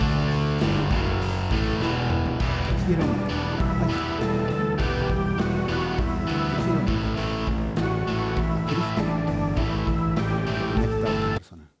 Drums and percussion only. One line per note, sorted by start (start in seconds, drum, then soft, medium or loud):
0.00 kick loud
0.00 open hi-hat medium
0.31 open hi-hat medium
0.61 snare loud
0.61 open hi-hat medium
0.90 kick loud
0.90 open hi-hat medium
1.22 open hi-hat medium
1.51 kick loud
1.51 open hi-hat medium
1.82 snare medium
2.10 mid tom medium
2.26 floor tom medium
2.40 kick loud
2.40 crash medium
2.70 kick medium
2.70 open hi-hat soft
3.01 snare loud
3.01 open hi-hat medium
3.30 open hi-hat soft
3.60 kick loud
3.60 open hi-hat medium
3.91 open hi-hat soft
4.21 snare loud
4.21 open hi-hat medium
4.50 open hi-hat soft
4.80 kick loud
4.80 open hi-hat medium
5.10 kick medium
5.10 open hi-hat soft
5.39 snare loud
5.39 open hi-hat medium
5.69 open hi-hat soft
5.98 kick loud
5.98 open hi-hat medium
6.29 open hi-hat soft
6.58 snare medium
6.58 open hi-hat medium
6.88 kick medium
6.88 open hi-hat soft
7.17 open hi-hat medium
7.47 kick medium
7.47 open hi-hat soft
7.76 snare loud
7.76 open hi-hat medium
8.08 open hi-hat soft
8.36 kick loud
8.36 open hi-hat medium
8.67 open hi-hat soft
8.97 snare loud
8.97 open hi-hat medium
9.27 open hi-hat soft
9.57 kick loud
9.57 open hi-hat medium
9.87 kick medium
9.87 open hi-hat soft
10.16 snare loud
10.16 open hi-hat medium
10.47 open hi-hat medium
10.77 kick loud
10.77 open hi-hat medium
11.07 open hi-hat soft